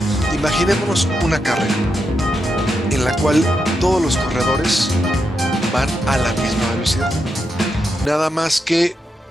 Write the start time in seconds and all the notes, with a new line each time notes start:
Already playing: G#2 G#3 C4 D#4 F4 C5
0.12 C2 F2
0.22 F1 G2 C4 F4 G#4 A#4 D#5, kick, closed hi-hat
0.36 C3, snare
0.47 F1 A#2 C4 F4 G#4 D#5, closed hi-hat
0.61 A#1 F2
0.71 A#2, snare, clap, closed hi-hat
0.85 G#2, closed hi-hat
0.96 F2, snare, closed hi-hat
1.10 G2 C4 F4 G#4 D#5, high conga
1.20 D#2 C3, kick, closed hi-hat
1.35 A#2
1.45 F2 C4 F4 G#4 G5, closed hi-hat
1.59 A#2, snare, high conga
1.69 G#2, snare, clap, closed hi-hat
1.83 D#1 F2, kick, low conga
1.94 G2, snare, closed hi-hat
2.08 C2 C3, high conga
2.19 F1 A#2 C4 F4 G#4 D#5, kick, closed hi-hat
2.33 F2, snare
2.43 F1 A#2 C4 F4 G#4 D#5, closed hi-hat
2.57 A#1 G#2, snare
2.68 F2, snare, clap, closed hi-hat
2.82 G2
2.92 F2 C3, kick, closed hi-hat
3.06 A#2 C4 F4 G#4 F5, high conga, low conga
3.17 D#2 F2, closed hi-hat
3.31 A#2, snare
3.41 F2 C4 F4 G#4 D#5, closed hi-hat, high conga
3.56 G#3 C4 F4 G#4 D#5
3.66 F2, snare, clap, closed hi-hat
3.80 D#1 F2, kick
3.91 F2, open hi-hat
4.05 C2 A#2
4.15 F1 F3 C4 F4 G#4 C5 D#5, kick, closed hi-hat, tambourine
4.29 G#2, snare
4.40 F1 F2 C4 F4 G#4 D#5, closed hi-hat, tambourine
4.54 A#1 G2, tambourine
4.64 C3, snare, clap, closed hi-hat, tambourine
4.79 A#2, closed hi-hat
4.89 F2, snare, closed hi-hat, tambourine
5.03 F3 C4 F4 G#4 D#5, tambourine, high conga
5.14 D#2 G#2, kick, closed hi-hat, tambourine
5.28 F2
5.38 F2 G2 C4 F4 G#4 G5, closed hi-hat, tambourine
5.53 C3, snare, tambourine, high conga
5.63 A#2, snare, clap, closed hi-hat, tambourine
5.77 D#1 F2, kick, low conga
5.87 F3, snare, closed hi-hat, tambourine
6.02 C2 G#2, tambourine, high conga
6.12 F1 F2 C4 F4 G#4 D#5, kick, closed hi-hat, tambourine
6.26 G2, snare
6.37 F1 C3 C4 F4 G#4 D#5, snare, closed hi-hat, tambourine
6.44 snare, closed hi-hat
6.51 A#1 A#2, snare, closed hi-hat, tambourine
6.57 snare, closed hi-hat
6.62 F2, snare, clap, closed hi-hat, tambourine
6.76 F3
6.86 F2 G#2, kick, closed hi-hat, tambourine
7.00 F2 C4 F4 G#4 F5, tambourine, high conga, low conga
7.11 D#2 G2, closed hi-hat, tambourine
7.25 C3, snare
7.35 F2 A#2, closed hi-hat, tambourine, high conga
7.49 F2, tambourine
7.60 F3, snare, clap, closed hi-hat, tambourine
7.74 D#1 G#2, kick
7.84 F2, open hi-hat, tambourine
7.98 C2 G2, tambourine